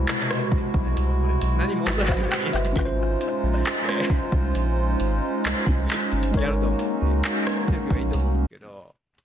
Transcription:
0.00 2.72 B2 medium
0.00 2.72 C3 medium
0.00 2.25 G#3 medium
0.00 8.47 G#3 medium
0.00 2.26 E4 medium
0.00 2.72 E4 medium
0.00 1.82 F#4 medium
0.00 2.72 F#4 medium
0.00 2.78 G4 medium
0.00 1.83 B4 medium
0.00 1.84 C5 medium
0.07 clap loud
0.07 closed hi-hat medium
0.31 cross-stick medium
0.52 0.61 B1 soft
0.52 kick medium
0.74 0.94 B1 medium
0.74 kick loud
0.97 1.37 C2 loud
0.97 closed hi-hat medium
1.42 1.62 B1 loud
1.42 closed hi-hat medium
1.86 2.27 G#1 medium
1.86 2.08 F#4 medium
1.86 2.08 B4 medium
1.86 clap loud
1.86 closed hi-hat medium
2.08 2.51 F#4 medium
2.08 2.51 C5 medium
2.08 kick medium
2.31 clap medium
2.31 closed hi-hat medium
2.42 closed hi-hat medium
2.53 2.74 G1 loud
2.53 2.78 B4 medium
2.53 2.96 E5 medium
2.53 closed hi-hat medium
2.65 closed hi-hat medium
2.73 3.16 G#1 loud
2.73 6.28 C#4 medium
2.73 8.47 C#4 medium
2.73 8.47 D#4 medium
2.73 6.30 F4 medium
2.73 6.31 C5 medium
2.73 kick loud
2.73 closed hi-hat medium
2.79 2.84 B4 medium
2.85 6.35 C5 medium
3.21 closed hi-hat medium
3.43 3.63 A#1 medium
3.65 clap loud
3.65 closed hi-hat medium
3.89 cross-stick medium
4.10 4.19 C2 soft
4.10 kick medium
4.32 4.53 C2 loud
4.32 kick loud
4.55 4.95 A#1 medium
4.55 closed hi-hat medium
5.00 5.20 G#1 loud
5.00 closed hi-hat medium
5.44 5.54 C2 soft
5.44 clap loud
5.44 closed hi-hat medium
5.67 5.87 C2 medium
5.67 kick loud
5.89 clap medium
5.89 closed hi-hat medium
6.00 closed hi-hat medium
6.12 6.32 G1 loud
6.12 closed hi-hat medium
6.23 closed hi-hat medium
6.31 6.74 G#1 loud
6.31 8.47 G#3 medium
6.31 8.47 A#3 medium
6.31 8.47 D#4 medium
6.31 8.47 F#4 medium
6.31 kick loud
6.31 closed hi-hat medium
6.35 8.47 A#4 medium
6.35 8.47 C#5 medium
6.79 closed hi-hat medium
7.02 7.22 C#2 loud
7.24 clap loud
7.24 closed hi-hat medium
7.47 cross-stick medium
7.68 7.77 A#1 soft
7.68 kick loud
7.90 8.11 A#1 medium
7.90 kick loud
8.13 8.47 C2 loud
8.13 closed hi-hat medium

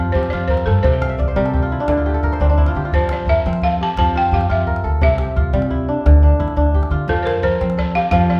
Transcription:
0.00 0.89 F3 medium
0.00 1.09 C4 medium
0.00 0.32 F4 medium
0.00 0.15 G4 medium
0.00 0.56 A4 medium
0.00 0.39 A#4 medium
0.00 0.13 C5 medium
0.00 0.14 D5 medium
0.12 0.28 F2 medium
0.12 1.53 G4 medium
0.12 0.31 C5 medium
0.12 calabash thump medium
0.23 calabash click soft
0.30 0.59 F2 medium
0.30 1.15 F4 medium
0.30 0.47 D5 medium
0.41 calabash click soft
0.48 1.36 A#4 medium
0.48 0.65 C5 medium
0.48 calabash thump medium
0.57 calabash click soft
0.66 0.80 G2 medium
0.66 0.84 A4 medium
0.66 1.42 A4 medium
0.83 1.11 C2 medium
0.83 1.94 C3 medium
0.83 1.84 C5 medium
0.83 calabash thump medium
0.83 calabash click soft
0.93 1.87 G5 medium
1.01 1.78 F5 medium
1.01 calabash click medium
1.09 1.68 E5 medium
1.18 1.33 C2 medium
1.18 2.29 D5 medium
1.18 calabash thump medium
1.28 2.32 C5 medium
1.36 1.77 C3 medium
1.36 1.94 G3 medium
1.36 2.20 A#4 medium
1.45 2.14 A4 medium
1.45 calabash click soft
1.54 2.05 G4 medium
1.54 calabash thump medium
1.62 1.95 F4 medium
1.71 1.89 E4 medium
1.71 calabash click soft
1.79 2.40 D4 medium
1.79 calabash click soft
1.88 2.15 D2 loud
1.88 2.98 D3 medium
1.88 2.57 E4 medium
1.88 calabash thump medium
1.88 calabash click medium
1.97 2.64 F4 medium
1.97 calabash click soft
2.06 2.76 G4 medium
2.06 calabash click soft
2.14 3.35 A4 medium
2.23 2.37 D2 medium
2.23 3.29 A#4 medium
2.23 calabash thump medium
2.23 calabash click soft
2.32 3.11 C5 medium
2.32 calabash click soft
2.40 2.67 D2 medium
2.40 3.46 C4 medium
2.40 2.49 D4 medium
2.40 calabash click soft
2.50 4.17 D4 medium
2.50 calabash click soft
2.58 2.91 E4 medium
2.58 calabash thump medium
2.66 2.85 F4 medium
2.66 calabash click medium
2.75 2.89 D3 medium
2.75 3.81 G4 medium
2.85 4.15 F4 medium
2.93 3.20 F2 medium
2.93 3.97 F3 medium
2.93 3.11 C5 medium
2.93 calabash thump medium
3.09 4.30 C5 medium
3.09 3.20 D5 medium
3.09 calabash click medium
3.27 3.41 F2 medium
3.27 4.57 A#4 medium
3.27 3.64 E5 medium
3.27 calabash thump medium
3.46 3.86 F3 medium
3.46 5.26 C4 medium
3.53 calabash click medium
3.62 4.73 A4 medium
3.62 3.81 F5 medium
3.62 calabash thump medium
3.81 4.33 G4 medium
3.81 3.97 A5 loud
3.97 4.24 F2 medium
3.97 5.06 F3 medium
3.97 4.16 A5 medium
3.97 calabash thump medium
3.97 calabash click medium
4.15 4.49 F4 medium
4.15 4.34 G5 medium
4.15 calabash click soft
4.32 4.45 F2 medium
4.32 5.18 G4 medium
4.32 4.49 F5 medium
4.32 calabash thump medium
4.41 calabash click medium
4.49 4.76 F2 medium
4.49 5.36 F4 medium
4.49 4.82 E5 medium
4.67 5.94 A#4 medium
4.67 calabash thump medium
4.76 calabash click medium
4.84 4.98 D2 medium
4.84 6.16 A4 medium
5.01 5.29 C2 medium
5.01 6.10 C3 medium
5.01 6.02 E5 medium
5.01 calabash thump medium
5.18 6.60 G4 medium
5.18 calabash click medium
5.36 5.49 C2 medium
5.36 6.46 F4 medium
5.36 calabash thump medium
5.53 5.93 C3 loud
5.53 6.10 G3 medium
5.62 calabash click medium
5.70 6.39 E4 medium
5.70 calabash thump medium
5.88 6.22 D4 medium
6.06 6.32 D2 loud
6.06 7.13 D3 medium
6.06 calabash thump medium
6.06 calabash click medium
6.23 6.57 D4 medium
6.23 calabash click soft
6.40 6.53 D2 medium
6.40 6.97 E4 medium
6.40 calabash thump medium
6.48 calabash click soft
6.56 6.83 D2 medium
6.56 8.25 D4 medium
6.67 calabash click soft
6.74 7.95 G4 medium
6.74 calabash thump soft
6.83 calabash click soft
6.91 7.04 D3 medium
6.91 8.29 F4 medium
7.08 7.35 F2 medium
7.08 8.12 F3 medium
7.08 7.15 A4 medium
7.08 calabash thump medium
7.23 7.43 A#4 medium
7.23 7.26 C5 medium
7.23 8.40 C5 medium
7.27 calabash click medium
7.42 7.56 F2 medium
7.42 8.40 A#4 medium
7.42 7.79 C5 medium
7.42 calabash thump medium
7.61 8.01 F3 loud
7.61 8.40 C4 medium
7.70 calabash click medium
7.77 8.40 A4 medium
7.77 7.96 D5 loud
7.77 calabash thump medium
7.95 8.40 G4 medium
7.95 8.10 F5 loud
8.11 8.38 F2 loud
8.11 8.40 F3 medium
8.11 8.29 F5 loud
8.11 calabash thump medium
8.11 calabash click medium
8.30 8.40 F4 medium
8.30 8.40 D5 medium
8.30 calabash click soft

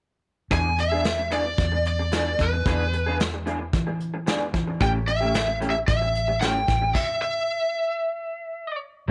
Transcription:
0.51 1.54 E2 medium
0.51 0.67 E3 medium
0.51 0.68 B3 medium
0.51 0.68 D4 medium
0.51 0.68 G#4 medium
0.51 0.77 G#5 medium
0.51 kick medium
0.51 closed hi-hat medium
0.78 1.29 E5 medium
0.78 muted clean electric guitar stroke soft
0.78 closed hi-hat medium
0.92 1.04 B3 soft
0.92 1.04 D4 soft
0.92 1.05 G#4 soft
1.04 muted clean electric guitar stroke soft
1.04 snare medium
1.04 closed hi-hat medium
1.18 muted clean electric guitar stroke soft
1.31 1.45 E3 medium
1.31 1.45 B3 medium
1.31 1.45 D4 medium
1.31 1.44 G#4 medium
1.31 1.86 D5 medium
1.31 closed hi-hat medium
1.45 muted clean electric guitar stroke soft
1.58 2.35 E2 medium
1.58 kick medium
1.58 closed hi-hat medium
1.72 muted clean electric guitar stroke soft
1.85 2.42 D5 medium
1.85 closed hi-hat medium
1.99 muted clean electric guitar stroke soft
2.12 2.28 E3 medium
2.12 2.29 B3 medium
2.12 2.29 D4 medium
2.12 2.29 G#4 medium
2.12 snare medium
2.12 closed hi-hat medium
2.39 2.63 E2 medium
2.39 3.17 B4 medium
2.39 muted clean electric guitar stroke soft
2.39 kick medium
2.39 closed hi-hat medium
2.53 muted clean electric guitar stroke soft
2.66 3.69 E2 medium
2.66 2.82 E3 medium
2.66 2.82 B3 medium
2.66 2.83 D4 medium
2.66 2.83 G#4 medium
2.66 kick medium
2.66 closed hi-hat medium
2.93 muted clean electric guitar stroke soft
2.93 closed hi-hat medium
3.06 3.19 B3 soft
3.06 3.19 D4 soft
3.06 3.19 G#4 soft
3.20 muted clean electric guitar stroke soft
3.20 snare loud
3.20 closed hi-hat medium
3.34 muted clean electric guitar stroke soft
3.46 3.60 E3 medium
3.46 3.60 B3 medium
3.46 3.59 D4 medium
3.46 3.59 G#4 medium
3.46 closed hi-hat medium
3.60 muted clean electric guitar stroke soft
3.73 4.50 E3 loud
3.73 kick loud
3.73 closed hi-hat medium
3.87 muted clean electric guitar stroke soft
4.00 closed hi-hat soft
4.14 muted clean electric guitar stroke soft
4.26 4.43 E3 medium
4.26 4.43 B3 medium
4.26 4.44 D4 medium
4.26 4.44 G#4 medium
4.26 snare medium
4.26 closed hi-hat medium
4.53 4.78 E3 medium
4.53 muted clean electric guitar stroke soft
4.53 kick medium
4.53 closed hi-hat medium
4.67 muted clean electric guitar stroke soft
4.80 5.84 A1 medium
4.80 4.97 E3 medium
4.80 4.97 A3 medium
4.80 4.97 C#4 medium
4.80 4.97 G4 medium
4.80 4.89 G5 loud
4.80 kick medium
4.80 closed hi-hat medium
5.07 5.57 E5 medium
5.07 muted clean electric guitar stroke soft
5.07 closed hi-hat medium
5.21 5.34 A3 soft
5.21 5.34 C#4 soft
5.21 5.34 G4 soft
5.34 muted clean electric guitar stroke soft
5.34 snare loud
5.34 closed hi-hat medium
5.48 muted clean electric guitar stroke soft
5.60 5.74 E3 medium
5.60 5.75 A3 medium
5.60 5.74 C#4 medium
5.60 5.74 G4 medium
5.60 closed hi-hat medium
5.70 5.75 E5 medium
5.75 muted clean electric guitar stroke soft
5.88 6.64 A1 medium
5.88 6.38 E5 medium
5.88 kick loud
5.88 closed hi-hat medium
6.01 muted clean electric guitar stroke soft
6.15 closed hi-hat medium
6.28 muted clean electric guitar stroke soft
6.41 6.57 E3 medium
6.41 6.58 A3 medium
6.41 6.58 C#4 medium
6.41 6.58 G4 medium
6.41 6.96 G5 medium
6.41 snare loud
6.41 closed hi-hat medium
6.68 6.93 A1 medium
6.68 muted clean electric guitar stroke soft
6.68 kick medium
6.68 snare soft
6.68 closed hi-hat medium
6.81 muted clean electric guitar stroke soft
6.95 7.20 E5 medium
6.95 kick medium
6.95 crash medium
7.22 8.78 E5 medium

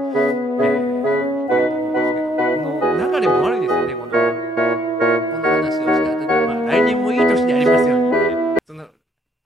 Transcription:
0.00 0.16 C#4 medium
0.14 0.31 C#3 soft
0.14 1.06 B3 medium
0.14 0.30 G#4 soft
0.14 0.31 B4 soft
0.14 0.26 E5 soft
0.58 0.75 C#3 soft
0.58 0.74 G#4 soft
0.58 0.77 B4 soft
0.58 0.69 E5 soft
1.04 1.21 C#3 soft
1.04 1.49 C#4 medium
1.04 1.20 G#4 soft
1.04 1.22 B4 soft
1.04 1.14 E5 soft
1.48 1.67 B2 medium
1.48 2.48 D#4 medium
1.48 1.65 B4 soft
1.48 1.67 B4 soft
1.48 1.58 F#5 soft
1.94 2.11 B2 soft
1.94 2.10 B4 soft
1.94 2.11 B4 soft
1.94 2.04 F#5 soft
2.38 2.55 B2 soft
2.38 2.54 B4 soft
2.38 2.48 F#5 soft
2.47 2.57 E4 medium
2.55 2.66 D#4 medium
2.64 2.74 C#4 medium
2.72 2.81 D#4 medium
2.81 2.98 E2 soft
2.81 3.85 F#4 medium
2.81 2.97 B4 soft
2.81 2.97 D#5 soft
2.81 2.91 G#5 soft
3.24 3.41 E2 soft
3.24 3.41 B4 soft
3.24 3.40 D#5 soft
3.24 3.36 G#5 soft
3.68 3.86 E2 soft
3.68 3.85 B4 soft
3.68 3.84 D#5 soft
3.68 3.80 G#5 soft
4.12 4.29 A#2 medium
4.12 5.46 E4 medium
4.12 4.28 A#4 soft
4.12 4.29 C#5 soft
4.12 4.24 E5 soft
4.57 4.73 A#2 medium
4.57 4.73 A#4 soft
4.57 4.73 C#5 soft
4.57 4.68 E5 soft
5.00 5.17 A#2 medium
5.00 5.16 A#4 soft
5.00 5.16 C#5 soft
5.00 5.11 E5 soft
5.43 5.61 D#2 soft
5.43 6.29 D#4 medium
5.43 5.59 A#4 soft
5.43 5.59 C#5 soft
5.43 5.54 F#5 soft
5.86 6.03 D#2 medium
5.86 6.02 A#4 soft
5.86 6.04 C#5 soft
5.86 5.97 F#5 soft
6.28 6.45 D#2 soft
6.28 6.75 A#3 medium
6.28 6.44 A#4 soft
6.28 6.45 C#5 soft
6.28 6.38 F#5 medium
6.72 6.88 E2 medium
6.72 8.14 B3 medium
6.72 6.88 G#4 medium
6.72 6.88 B4 medium
6.72 6.82 E5 medium
7.17 7.35 E2 medium
7.17 7.33 G#4 soft
7.17 7.33 B4 medium
7.17 7.30 E5 soft
7.65 7.81 E2 medium
7.65 7.82 G#4 medium
7.65 7.81 B4 soft
7.65 7.77 E5 medium
8.11 8.28 E2 medium
8.11 8.59 E4 medium
8.11 8.29 G4 medium
8.11 8.27 B4 medium
8.11 8.22 E5 medium
8.55 8.59 B4 soft

